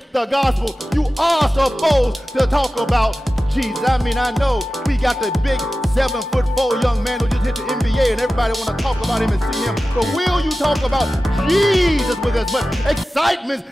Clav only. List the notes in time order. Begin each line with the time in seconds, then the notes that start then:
0.43 E3 B3 D4 G4
0.80 E3 B3 D4 G4
1.54 E3 A3 C#4 F#4
1.65 E3 A3 C#4 G4
2.03 E3 A3 C#4 G4
2.39 D3 A3 C#4 F#4
2.76 D3 A3 C#4 B4
3.38 D3 B3 C#4 A4
3.75 D3 B3 C#4 A4
4.36 E3 B3 D4 G4
4.73 E3 B3 D4 G4
5.47 E3 A3 C#4 F#4
5.59 E3 A3 C#4 G4
5.97 E3 A3 C#4 G4
6.33 D3 A3 C#4 F#4
6.70 D3 A3 C#4 B4
7.31 D3 B3 C#4 A4
7.68 D3 B3 C#4 A4
8.30 E3 B3 D4 G4
8.67 E3 G3 B3 D4
9.41 E3 A3 C#4 F#4
9.52 E3 A3 C#4 G4
9.90 E3 A3 C#4 G4
10.26 D3 A3 C#4 F#4
10.63 D3 A3 B4 C#5
11.24 D3 B3 C#4 A4
11.62 D3 B3 A4 C#5
12.23 E3 B3 D4 G4
12.60 E3 B3 D4 G4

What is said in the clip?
the gospel. You are supposed to talk about Jesus. I mean, I know we got the big seven foot four young man who just hit the NBA and everybody want to talk about him and see him. But will you talk about Jesus with as much excitement